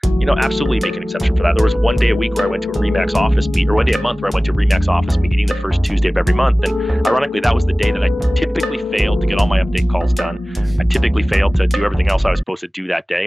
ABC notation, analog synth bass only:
X:1
M:4/4
L:1/16
Q:"Swing 16ths" 1/4=77
K:Alyd
V:1 name="Analog synth bass" clef=bass
F,,,2 z A,,, z2 C,,2 G,,,2 A,,, z3 ^A,,,2 | B,,,2 z C,, z2 A,,,2 E,,2 E,, z2 =F,, G,,,2 | A,,,2 z C,, z2 E,,2 B,,,2 C,, z3 =G,,,2 | G,,,2 z B,,, z2 G,,,2 C,,2 C,, z2 =D,, ^E,,,2 |]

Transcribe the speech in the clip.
you know, absolutely make an exception for that. There was one day a week where I went to a Remax office meet, or one day a month where I went to a Remax office meeting the first Tuesday of every month. And ironically, that was the day that I typically failed to get all my update calls done. I typically failed to do everything else I was supposed to do that day.